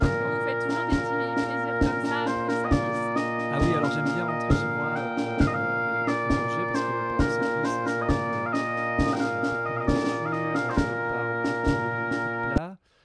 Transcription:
0.00 12.56 A#2 medium
0.00 12.56 A#3 medium
0.00 2.27 A#4 medium
0.00 concert bass drum medium
0.00 snare medium
0.69 snare medium
0.92 concert bass drum soft
0.92 snare medium
1.37 snare medium
1.81 concert bass drum medium
1.81 snare loud
2.04 snare medium
2.26 2.48 C5 medium
2.26 snare medium
2.48 2.65 A#4 medium
2.48 snare medium
2.65 2.71 D#5 medium
2.71 3.16 D5 medium
2.71 concert bass drum medium
2.71 snare medium
2.94 snare soft
3.16 3.83 D#5 medium
3.16 snare medium
3.38 snare soft
3.61 concert bass drum medium
3.61 snare medium
3.83 4.28 F5 medium
3.83 snare medium
4.05 snare medium
4.28 4.51 D#5 medium
4.50 4.96 F5 medium
4.50 concert bass drum medium
4.50 snare loud
4.95 5.41 G5 loud
4.95 snare soft
5.17 snare medium
5.40 5.47 F5 loud
5.40 concert bass drum medium
5.40 snare loud
5.47 5.54 D#5 medium
5.54 6.08 F5 loud
6.07 6.75 D5 loud
6.07 snare medium
6.30 concert bass drum soft
6.30 snare medium
6.74 7.20 C5 medium
6.74 snare medium
7.19 7.65 A#4 medium
7.19 concert bass drum medium
7.19 snare medium
7.42 snare medium
7.64 7.86 C5 medium
7.64 snare medium
7.86 8.02 A#4 medium
7.86 snare medium
8.02 8.08 D#5 medium
8.08 8.46 D5 medium
8.08 concert bass drum medium
8.08 snare medium
8.32 snare soft
8.46 8.53 F5 medium
8.53 9.13 D#5 loud
8.53 snare medium
8.76 snare soft
8.99 concert bass drum soft
8.99 snare medium
9.13 9.20 G5 medium
9.20 9.66 F5 medium
9.20 snare medium
9.43 snare medium
9.66 9.77 D#5 medium
9.77 9.87 D#5 medium
9.77 9.81 F5 medium
9.87 10.26 D5 medium
9.87 concert bass drum medium
9.87 snare medium
10.26 10.33 F5 medium
10.33 10.55 D#5 medium
10.33 snare soft
10.55 10.70 F5 medium
10.55 snare medium
10.70 10.77 C5 medium
10.77 12.56 A#4 medium
10.77 concert bass drum medium
10.77 snare medium
11.44 snare medium
11.66 concert bass drum soft
11.66 snare medium
12.11 snare medium

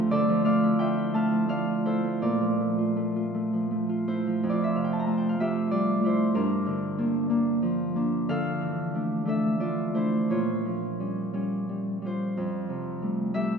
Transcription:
0.00 0.14 G2 medium
0.00 0.28 F3 medium
0.00 0.44 A3 medium
0.00 2.24 C4 medium
0.00 1.61 D4 medium
0.00 0.78 F4 medium
0.00 0.11 A4 medium
0.00 1.84 C5 medium
0.00 0.10 D5 medium
0.00 0.79 E5 medium
0.00 0.44 F5 medium
0.00 0.14 G5 medium
0.00 1.13 A5 loud
0.00 0.14 A#5 loud
0.11 2.23 D3 medium
0.11 1.86 A4 medium
0.11 0.45 D5 loud
0.29 1.30 F3 medium
0.45 1.13 A3 medium
0.45 1.49 D5 medium
0.45 1.14 F5 medium
0.63 0.97 E4 medium
0.79 1.66 F4 medium
0.79 2.24 E5 medium
0.79 1.38 G5 medium
0.98 1.84 E4 medium
1.14 1.47 A3 medium
1.14 1.48 F5 medium
1.14 4.92 A5 loud
1.32 2.40 F3 soft
1.48 2.03 A3 medium
1.48 2.21 D5 medium
1.48 4.75 F5 medium
1.67 2.77 F4 soft
1.85 2.24 E4 medium
1.85 5.77 A4 medium
1.85 2.24 C5 medium
2.04 2.59 A3 soft
2.22 4.44 A#2 medium
2.22 4.45 A#4 medium
2.22 4.44 D5 medium
2.41 3.52 F3 soft
2.60 2.95 A3 soft
2.78 3.15 F4 medium
2.96 3.33 A3 soft
3.16 3.88 F4 medium
3.34 3.70 A3 medium
3.53 4.26 F3 soft
3.71 4.07 A3 soft
3.89 4.50 F4 soft
4.08 5.05 A3 soft
4.08 4.49 E4 soft
4.08 6.02 C5 medium
4.27 7.61 F3 medium
4.43 6.39 F2 medium
4.49 5.06 F4 medium
4.49 4.75 D5 medium
4.64 4.83 E5 medium
4.75 6.38 C3 soft
4.75 4.92 F5 medium
4.84 4.98 G5 medium
4.93 5.06 A5 medium
4.99 5.14 A#5 medium
5.06 5.39 A3 soft
5.06 5.39 F4 soft
5.06 5.24 A5 medium
5.18 5.36 G5 medium
5.29 5.48 F5 medium
5.40 6.00 A3 medium
5.40 5.71 F4 medium
5.40 8.33 G4 medium
5.40 5.94 E5 medium
5.71 8.32 G3 medium
5.71 6.03 F4 medium
5.71 6.25 D5 medium
6.01 6.37 A3 medium
6.01 9.60 F4 medium
6.05 6.38 E4 medium
6.05 6.38 C5 medium
6.35 8.32 G2 medium
6.35 6.97 D4 medium
6.35 8.32 A#4 medium
6.66 8.28 D3 medium
6.98 7.28 A#3 soft
6.98 7.29 D4 medium
7.30 7.94 A#3 medium
7.30 7.95 D4 medium
7.62 10.64 F3 medium
7.96 8.32 A#3 medium
7.96 8.94 D4 medium
8.29 10.34 D3 medium
8.29 9.27 A4 medium
8.29 12.19 F5 loud
8.61 10.33 E3 soft
8.95 9.25 A3 soft
8.95 9.26 D4 soft
9.25 9.59 A3 medium
9.25 9.94 D4 medium
9.25 10.34 A4 medium
9.25 10.34 E5 medium
9.60 9.93 A3 soft
9.60 10.30 F4 medium
9.60 10.34 D5 medium
9.94 10.33 A3 soft
9.94 10.34 D4 soft
9.94 10.34 E4 medium
9.94 10.55 C5 medium
10.30 12.39 A#2 medium
10.30 12.04 F4 medium
10.30 12.39 C#5 medium
10.65 13.59 F3 soft
11.00 11.32 G3 soft
11.00 11.33 C#4 soft
11.33 11.68 G3 soft
11.33 12.03 C#4 soft
11.69 12.01 G3 soft
12.02 13.01 G3 soft
12.02 12.40 C#4 soft
12.02 13.59 F4 soft
12.06 13.59 C5 medium
12.37 13.59 F2 medium
12.69 13.59 C3 soft
13.02 13.33 G3 soft
13.02 13.34 A3 soft
13.34 13.59 G3 soft
13.34 13.59 A3 medium
13.34 13.59 G4 medium
13.34 13.59 E5 medium

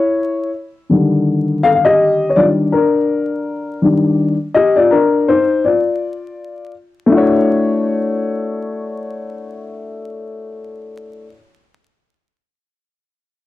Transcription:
0.00 0.50 E4 medium
0.00 0.48 C#5 medium
0.89 3.79 D3 medium
0.89 2.35 D#3 medium
0.89 2.35 G3 soft
1.63 1.69 A4 medium
1.63 1.68 F5 medium
1.75 1.84 F5 medium
1.85 2.28 G4 medium
1.85 2.32 D#5 medium
2.29 2.36 C#5 medium
2.36 2.69 D#3 soft
2.36 2.69 G3 soft
2.36 2.70 D4 medium
2.36 2.45 F4 medium
2.36 2.44 D5 medium
2.72 3.79 D4 medium
2.72 3.78 A#4 medium
3.82 4.33 D#3 medium
3.82 4.33 G3 soft
3.82 4.34 D4 medium
4.54 4.76 G4 medium
4.54 4.77 D#5 medium
4.76 4.91 F4 medium
4.76 4.92 D5 medium
4.91 5.26 D4 medium
4.91 5.29 A#4 medium
5.28 5.63 D#4 medium
5.28 5.66 C5 medium
5.64 6.71 F4 medium
5.64 6.71 D5 medium
7.06 11.25 A3 medium
7.06 11.28 D4 medium
7.11 11.30 E4 medium
7.11 11.33 F#4 medium
7.17 11.36 C#5 medium

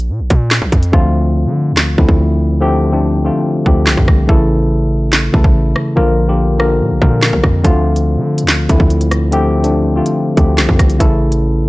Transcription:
0.00 0.11 A#1 loud
0.09 0.21 A#2 loud
0.20 0.30 A#1 loud
0.30 0.61 A#2 loud
0.30 kick loud
0.30 closed hi-hat medium
0.51 snare loud
0.51 clap medium
0.51 closed hi-hat medium
0.62 0.72 A#1 loud
0.62 kick medium
0.72 0.92 F2 loud
0.72 kick loud
0.72 closed hi-hat medium
0.83 closed hi-hat medium
0.92 1.47 D2 loud
0.92 1.48 D3 loud
0.92 1.48 F3 medium
0.92 1.48 A3 medium
0.92 1.48 C4 medium
0.92 1.49 F4 loud
0.92 kick loud
1.46 1.73 D3 loud
1.72 1.97 D2 loud
1.77 snare loud
1.77 clap medium
1.98 2.08 D2 loud
1.98 2.39 D3 medium
1.98 2.40 F3 medium
1.98 2.40 A3 medium
1.98 2.40 C4 medium
1.98 2.40 E4 medium
1.98 kick loud
2.09 3.30 D2 loud
2.09 kick loud
2.60 2.81 D3 loud
2.60 2.81 F3 medium
2.60 2.82 A3 medium
2.60 2.82 C4 loud
2.60 2.82 G4 loud
2.91 3.13 D3 medium
2.91 3.13 F3 medium
2.91 3.13 A3 medium
2.91 3.13 C4 medium
2.91 3.13 D4 medium
3.24 3.52 D3 medium
3.24 3.52 F3 medium
3.24 3.52 A3 medium
3.24 3.52 C4 medium
3.24 3.52 F4 medium
3.65 3.89 D2 loud
3.65 4.07 D3 medium
3.65 4.07 F3 medium
3.65 4.07 A3 medium
3.65 4.07 C4 medium
3.65 4.07 G4 medium
3.65 kick loud
3.87 3.97 C2 loud
3.87 snare loud
3.87 clap medium
3.97 4.07 F2 loud
3.97 kick medium
4.08 4.28 C2 loud
4.08 kick loud
4.08 cross-stick medium
4.27 5.30 A1 loud
4.27 4.83 C#3 loud
4.27 4.83 E3 medium
4.27 4.84 A3 medium
4.27 4.84 E4 medium
4.27 4.84 A4 loud
4.27 kick loud
5.13 snare loud
5.13 clap medium
5.32 5.44 C#2 loud
5.32 5.74 C#3 medium
5.32 5.74 E3 medium
5.32 5.75 A3 medium
5.32 5.75 E4 medium
5.32 5.75 A4 medium
5.32 kick loud
5.44 5.75 A1 loud
5.44 kick loud
5.76 cross-stick medium
5.95 6.82 A#1 loud
5.95 6.17 D3 loud
5.95 6.17 F3 loud
5.95 6.17 A#3 medium
5.95 6.17 F4 medium
5.95 6.18 A#4 loud
6.27 6.48 D3 medium
6.27 6.49 F3 medium
6.27 6.49 A#3 medium
6.27 6.49 F4 medium
6.27 6.49 G4 medium
6.58 6.87 D3 medium
6.58 6.87 F3 medium
6.58 6.87 A#3 medium
6.58 6.87 F4 medium
6.58 6.87 A#4 medium
6.58 cross-stick medium
6.81 6.93 A#2 loud
6.91 7.01 A#1 loud
7.01 7.32 A#2 loud
7.01 7.42 D3 medium
7.01 7.43 F3 medium
7.01 7.43 A#3 medium
7.01 7.43 F4 medium
7.01 7.43 A#4 medium
7.01 kick loud
7.22 snare loud
7.22 clap medium
7.33 7.43 A#1 loud
7.33 kick medium
7.44 7.64 F2 loud
7.44 kick loud
7.44 cross-stick medium
7.64 8.18 D2 loud
7.64 8.19 D3 loud
7.64 8.19 F3 medium
7.64 8.19 A3 loud
7.64 8.20 C4 medium
7.64 8.20 F4 loud
7.64 kick loud
7.64 closed hi-hat medium
7.96 closed hi-hat medium
8.17 8.45 D3 loud
8.38 closed hi-hat medium
8.43 8.68 D2 loud
8.48 snare loud
8.48 clap medium
8.69 8.79 D2 loud
8.69 9.11 D3 medium
8.69 9.11 F3 medium
8.69 9.11 A3 medium
8.69 9.11 C4 medium
8.69 9.12 E4 medium
8.69 kick loud
8.69 closed hi-hat medium
8.80 10.02 D2 loud
8.80 kick loud
8.90 closed hi-hat medium
9.01 closed hi-hat medium
9.11 cross-stick medium
9.11 closed hi-hat medium
9.31 9.52 D3 medium
9.31 9.53 F3 medium
9.31 9.53 A3 medium
9.31 9.53 C4 loud
9.31 9.53 G4 loud
9.31 closed hi-hat medium
9.62 9.84 D3 medium
9.62 9.84 F3 medium
9.62 9.84 A3 medium
9.62 9.84 C4 medium
9.62 9.85 D4 medium
9.62 closed hi-hat medium
9.95 10.23 D3 medium
9.95 10.23 F3 medium
9.95 10.23 A3 medium
9.95 10.23 C4 medium
9.95 10.24 F4 medium
10.06 closed hi-hat medium
10.36 10.60 D2 loud
10.36 10.78 D3 medium
10.36 10.78 F3 medium
10.36 10.78 A3 medium
10.36 10.79 C4 medium
10.36 10.79 G4 medium
10.36 kick loud
10.36 closed hi-hat medium
10.58 10.68 C2 medium
10.58 snare loud
10.58 clap medium
10.58 closed hi-hat medium
10.69 10.79 F2 loud
10.69 kick medium
10.79 10.99 C2 loud
10.79 kick loud
10.79 cross-stick medium
10.79 closed hi-hat medium
10.90 closed hi-hat medium
10.99 11.68 A1 loud
10.99 11.54 C#3 loud
10.99 11.55 E3 medium
10.99 11.55 A3 medium
10.99 11.55 E4 medium
10.99 11.55 A4 loud
10.99 kick loud
10.99 closed hi-hat medium
11.32 closed hi-hat medium

